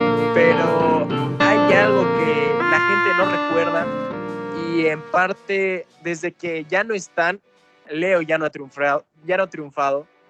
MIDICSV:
0, 0, Header, 1, 7, 480
1, 0, Start_track
1, 0, Key_signature, -2, "major"
1, 0, Tempo, 601202
1, 1361, Time_signature, 4, 2, 24, 8
1, 6535, End_track
2, 0, Start_track
2, 0, Title_t, "Clean electric guitar"
2, 0, Program_c, 0, 27
2, 396, Note_on_c, 0, 53, 80
2, 398, Note_on_c, 0, 60, 82
2, 401, Note_on_c, 0, 62, 87
2, 403, Note_on_c, 0, 69, 83
2, 519, Note_off_c, 0, 69, 0
2, 523, Note_off_c, 0, 62, 0
2, 525, Note_off_c, 0, 60, 0
2, 529, Note_off_c, 0, 53, 0
2, 640, Note_on_c, 0, 53, 64
2, 645, Note_on_c, 0, 60, 65
2, 648, Note_on_c, 0, 62, 60
2, 650, Note_on_c, 0, 69, 62
2, 793, Note_off_c, 0, 53, 0
2, 796, Note_off_c, 0, 60, 0
2, 797, Note_off_c, 0, 62, 0
2, 798, Note_off_c, 0, 69, 0
2, 874, Note_on_c, 0, 53, 68
2, 878, Note_on_c, 0, 60, 60
2, 882, Note_on_c, 0, 62, 66
2, 884, Note_on_c, 0, 69, 71
2, 1002, Note_off_c, 0, 69, 0
2, 1003, Note_off_c, 0, 62, 0
2, 1005, Note_off_c, 0, 60, 0
2, 1008, Note_off_c, 0, 53, 0
2, 1247, Note_on_c, 0, 69, 55
2, 1253, Note_on_c, 0, 62, 59
2, 1257, Note_on_c, 0, 60, 49
2, 1358, Note_off_c, 0, 69, 0
2, 1362, Note_off_c, 0, 62, 0
2, 1363, Note_off_c, 0, 60, 0
2, 6535, End_track
3, 0, Start_track
3, 0, Title_t, "Tenor saxophone"
3, 0, Program_c, 1, 66
3, 0, Note_on_c, 1, 58, 82
3, 879, Note_off_c, 1, 58, 0
3, 1119, Note_on_c, 1, 62, 77
3, 1370, Note_on_c, 1, 60, 87
3, 1382, Note_off_c, 1, 62, 0
3, 1609, Note_on_c, 1, 58, 77
3, 1621, Note_off_c, 1, 60, 0
3, 2084, Note_on_c, 1, 65, 91
3, 2096, Note_off_c, 1, 58, 0
3, 2571, Note_on_c, 1, 62, 91
3, 2583, Note_off_c, 1, 65, 0
3, 3053, Note_on_c, 1, 60, 75
3, 3065, Note_off_c, 1, 62, 0
3, 3287, Note_off_c, 1, 60, 0
3, 3297, Note_on_c, 1, 58, 68
3, 4938, Note_off_c, 1, 58, 0
3, 6535, End_track
4, 0, Start_track
4, 0, Title_t, "Tine electric piano"
4, 0, Program_c, 2, 4
4, 0, Note_on_c, 2, 46, 65
4, 0, Note_on_c, 2, 50, 64
4, 0, Note_on_c, 2, 53, 66
4, 0, Note_on_c, 2, 62, 79
4, 0, Note_on_c, 2, 69, 68
4, 187, Note_off_c, 2, 50, 0
4, 188, Note_off_c, 2, 46, 0
4, 188, Note_off_c, 2, 53, 0
4, 190, Note_off_c, 2, 69, 0
4, 191, Note_off_c, 2, 62, 0
4, 279, Note_on_c, 2, 46, 68
4, 284, Note_on_c, 2, 50, 64
4, 285, Note_on_c, 2, 53, 66
4, 287, Note_on_c, 2, 69, 70
4, 289, Note_on_c, 2, 62, 83
4, 1054, Note_off_c, 2, 46, 0
4, 1056, Note_off_c, 2, 50, 0
4, 1057, Note_off_c, 2, 53, 0
4, 1058, Note_off_c, 2, 69, 0
4, 1059, Note_off_c, 2, 62, 0
4, 1357, Note_on_c, 2, 46, 65
4, 1360, Note_on_c, 2, 53, 56
4, 1361, Note_on_c, 2, 50, 55
4, 1364, Note_on_c, 2, 69, 57
4, 1365, Note_on_c, 2, 60, 68
4, 2136, Note_off_c, 2, 46, 0
4, 2138, Note_off_c, 2, 50, 0
4, 2138, Note_off_c, 2, 53, 0
4, 2140, Note_off_c, 2, 69, 0
4, 2141, Note_off_c, 2, 60, 0
4, 3028, Note_on_c, 2, 50, 53
4, 3029, Note_on_c, 2, 46, 58
4, 3034, Note_on_c, 2, 62, 62
4, 3035, Note_on_c, 2, 53, 53
4, 3038, Note_on_c, 2, 57, 49
4, 3232, Note_off_c, 2, 46, 0
4, 3232, Note_off_c, 2, 50, 0
4, 3234, Note_off_c, 2, 62, 0
4, 3235, Note_off_c, 2, 53, 0
4, 3236, Note_off_c, 2, 57, 0
4, 3270, Note_on_c, 2, 46, 59
4, 3271, Note_on_c, 2, 51, 53
4, 3271, Note_on_c, 2, 53, 54
4, 3275, Note_on_c, 2, 55, 58
4, 3276, Note_on_c, 2, 62, 71
4, 4054, Note_off_c, 2, 46, 0
4, 4054, Note_off_c, 2, 51, 0
4, 4054, Note_off_c, 2, 53, 0
4, 4056, Note_off_c, 2, 55, 0
4, 4057, Note_off_c, 2, 62, 0
4, 4481, Note_on_c, 2, 74, 51
4, 4705, Note_off_c, 2, 74, 0
4, 4728, Note_on_c, 2, 75, 58
4, 4846, Note_off_c, 2, 75, 0
4, 4858, Note_on_c, 2, 77, 51
4, 4957, Note_off_c, 2, 77, 0
4, 4965, Note_on_c, 2, 46, 59
4, 4968, Note_on_c, 2, 51, 52
4, 4969, Note_on_c, 2, 79, 46
4, 4971, Note_on_c, 2, 53, 51
4, 4971, Note_on_c, 2, 55, 53
4, 4976, Note_on_c, 2, 62, 60
4, 5161, Note_off_c, 2, 46, 0
4, 5162, Note_off_c, 2, 51, 0
4, 5164, Note_off_c, 2, 53, 0
4, 5164, Note_off_c, 2, 55, 0
4, 5167, Note_off_c, 2, 62, 0
4, 5189, Note_off_c, 2, 79, 0
4, 6535, End_track
5, 0, Start_track
5, 0, Title_t, "Upright bass"
5, 0, Program_c, 3, 32
5, 49, Note_on_c, 3, 34, 73
5, 290, Note_off_c, 3, 34, 0
5, 290, Note_on_c, 3, 33, 84
5, 393, Note_off_c, 3, 33, 0
5, 635, Note_on_c, 3, 38, 85
5, 759, Note_off_c, 3, 38, 0
5, 876, Note_on_c, 3, 36, 78
5, 1094, Note_off_c, 3, 36, 0
5, 1116, Note_on_c, 3, 34, 83
5, 1334, Note_off_c, 3, 34, 0
5, 1356, Note_on_c, 3, 34, 101
5, 1703, Note_off_c, 3, 34, 0
5, 1726, Note_on_c, 3, 38, 83
5, 1830, Note_off_c, 3, 38, 0
5, 1967, Note_on_c, 3, 34, 78
5, 2192, Note_off_c, 3, 34, 0
5, 2207, Note_on_c, 3, 46, 73
5, 2432, Note_off_c, 3, 46, 0
5, 2559, Note_on_c, 3, 34, 72
5, 2681, Note_off_c, 3, 34, 0
5, 2799, Note_on_c, 3, 33, 75
5, 2921, Note_off_c, 3, 33, 0
5, 3039, Note_on_c, 3, 38, 74
5, 3161, Note_off_c, 3, 38, 0
5, 3279, Note_on_c, 3, 39, 85
5, 3624, Note_off_c, 3, 39, 0
5, 3646, Note_on_c, 3, 43, 83
5, 3750, Note_off_c, 3, 43, 0
5, 3883, Note_on_c, 3, 39, 79
5, 4110, Note_off_c, 3, 39, 0
5, 4125, Note_on_c, 3, 51, 67
5, 4352, Note_off_c, 3, 51, 0
5, 4477, Note_on_c, 3, 39, 68
5, 4600, Note_off_c, 3, 39, 0
5, 4717, Note_on_c, 3, 38, 69
5, 4840, Note_off_c, 3, 38, 0
5, 4963, Note_on_c, 3, 38, 66
5, 5084, Note_off_c, 3, 38, 0
5, 6535, End_track
6, 0, Start_track
6, 0, Title_t, "Muted clean electric guitar strokes"
6, 155, Note_on_c, 9, 29, 35
6, 235, Note_off_c, 9, 29, 0
6, 289, Note_on_c, 9, 29, 40
6, 369, Note_off_c, 9, 29, 0
6, 528, Note_on_c, 9, 29, 43
6, 608, Note_off_c, 9, 29, 0
6, 1011, Note_on_c, 9, 29, 42
6, 1091, Note_off_c, 9, 29, 0
6, 1121, Note_on_c, 9, 29, 36
6, 1200, Note_off_c, 9, 29, 0
6, 6535, End_track
7, 0, Start_track
7, 0, Title_t, "Muted upright bass strokes"
7, 530, Note_on_c, 9, 29, 32
7, 610, Note_off_c, 9, 29, 0
7, 1839, Note_on_c, 9, 29, 33
7, 1919, Note_off_c, 9, 29, 0
7, 2692, Note_on_c, 9, 29, 31
7, 2772, Note_off_c, 9, 29, 0
7, 3760, Note_on_c, 9, 29, 30
7, 3840, Note_off_c, 9, 29, 0
7, 4612, Note_on_c, 9, 29, 28
7, 4692, Note_off_c, 9, 29, 0
7, 6535, End_track
0, 0, End_of_file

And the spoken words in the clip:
Pero hay algo que la gente no recuerda y en parte desde que ya no están, Leo ya no ha triunfado, ya no ha triunfado